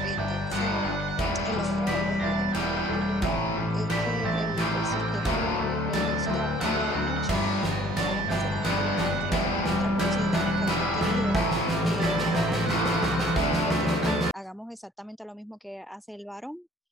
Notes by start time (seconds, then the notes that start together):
Already playing: G1 G2 D3 G3 B3 D4 G4 B4 D5 A5
0.18 G1 G2 D3 D4 E5 G5
0.51 G1 G2 D3 G3 B3 F#5, snare, ride
0.59 F#5
0.67 F#5
0.76 F#5
0.84 G1 G2 D4 D5 F#5
0.88 D3 F#5
1.01 F#5
1.09 F#5
1.19 E1 E2 E3 G3 B3 E4 E5, kick, snare, ride
1.53 E1 E3 G3
1.87 E1 E3 G3 G4 D5 B5, snare, ride
2.20 E1 E3 G3 D4 E5 A5
2.53 E1 E3 G3 B3 G5, snare, ride
2.61 G5
2.70 G5
2.77 G5
2.86 E1 E3 D4 G5
2.90 G3 A4 G5
3.02 G5
3.09 G5
3.22 A1 A2 E3 A3 C4 E4 A4 C5 E5, kick, snare, ride
3.56 A1 A2 E3 G3
3.90 A1 A2 E3 G4 D5 B5, snare, ride
4.23 A1 A2 E3 C4 E5 A5
4.57 A1 A2 E3 G3 A3, snare, ride
4.61 G5
4.68 G5
4.77 G5
4.84 G5
4.91 A1 A2 E3 C4 A4 G5
5.01 G5
5.09 G5
5.15 G5
5.25 D2 D3 F#3 A3 D4 E5, kick, snare, ride
5.59 D2 D3 F#3 A3
5.93 D2 D3 F#3 D5 A5, snare, ride
6.26 D2 D3 F#3 C4 E5 G5
6.60 D2 D3 F#3 A3 F#5, snare, ride
6.69 F#5
6.78 F#5
6.83 F#5
6.93 D2 D3 C4 A4 F#5
6.97 F#3 F#5
7.08 F#5
7.17 F#5
7.29 G1 G2 D3 G3 B3 D4 G4 B4 E5, kick, snare, crash
7.63 G1 G2 D3 B3, snare
7.96 G1 G2 D3 D5 A5, snare, ride
8.30 G1 G2 D3 D4 E5 G5, snare
8.63 G1 G2 D3 G3 B3 F#5, snare, ride
8.71 F#5
8.80 F#5
8.88 F#5
8.95 F#1 G2 D4 D5 F#5, snare
8.99 D3
9.04 F#5
9.10 F#5
9.19 F#5
9.32 E1 E2 E3 G3 B3 E4 E5, kick, snare, ride
9.66 E1 E3 G3, snare
9.99 E1 E3 G3 E4 D5 G5, snare, ride
10.33 E1 E3 G3 D4 E5 F#5, snare
10.67 E1 E3 G3 B3 E5, snare, ride
10.77 E5
10.84 E5
10.94 E5
11.00 E1 E3 G3 D4 A4 E5, snare
11.09 E5
11.17 E5
11.24 E5
11.34 A1 A2 E3 A3 C4 A4 C5 E5, kick, snare
11.51 snare
11.69 A1 A2 E3 G3, snare
11.85 snare
12.00 A1 A2 E3 E4 D5 A5, snare
12.18 snare
12.35 A1 A2 E3 C4 E5 G5, snare
12.52 snare
12.66 A1 A2 E3 G3 A3 F#5, snare
12.74 F#5
12.82 F#5, snare
12.90 F#5
12.98 F#5
13.03 C2 A2 E3 C4 A4 F#5, snare
13.15 F#5
13.19 snare
13.24 F#5
13.36 D2 D3 F#3 A3 D4 C5 E5, kick, snare
13.53 snare
13.70 D2 D3 A3, snare
13.87 snare
14.03 D2 D3 A3 D5 A5, snare
14.21 snare